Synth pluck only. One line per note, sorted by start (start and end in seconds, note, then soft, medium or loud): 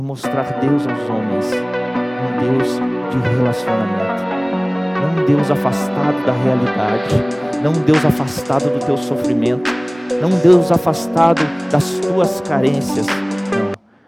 0.24 1.09 B3 medium
0.67 1.96 D4 medium
0.89 2.17 F#4 medium
1.10 1.94 B3 medium
1.52 1.72 B4 loud
1.74 3.02 B4 medium
1.95 2.80 B3 medium
2.38 3.67 D4 medium
2.60 3.67 F#4 loud
2.81 3.67 B3 medium
3.25 3.44 B4 medium
3.46 3.67 B4 medium
3.67 4.52 F#3 medium
4.09 5.38 A#3 medium
4.31 5.38 C#4 medium
4.53 5.38 F#3 medium
4.95 5.16 F#4 medium
5.17 5.39 F#4 medium
5.39 6.23 G3 medium
5.81 7.09 B3 medium
6.03 7.10 D4 loud
6.24 7.10 G3 medium
6.66 6.87 G4 loud
6.88 7.10 G4 medium
7.10 7.94 B3 medium
7.53 8.81 D4 medium
7.74 9.03 F#4 loud
7.96 8.80 B3 medium
8.38 8.58 B4 loud
8.59 9.88 B4 medium
8.81 9.66 B3 medium
9.24 10.52 D4 medium
9.45 10.53 F#4 loud
9.67 10.53 B3 medium
10.11 10.30 B4 loud
10.31 10.53 B4 medium
10.53 11.37 F#3 medium
10.95 12.24 A#3 medium
11.17 12.24 C#4 medium
11.39 12.24 F#3 medium
11.81 12.02 F#4 medium
12.03 12.24 F#4 medium
12.24 13.09 G3 medium
12.66 13.74 B3 medium
12.89 13.74 D4 loud
13.10 13.74 G3 medium
13.52 13.73 G4 loud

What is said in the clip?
mostrar Deus aos homens, um Deus de relacionamento, não um Deus afastado da realidade, não um Deus afastado do teu sofrimento, não um Deus afastado das tuas carências, não,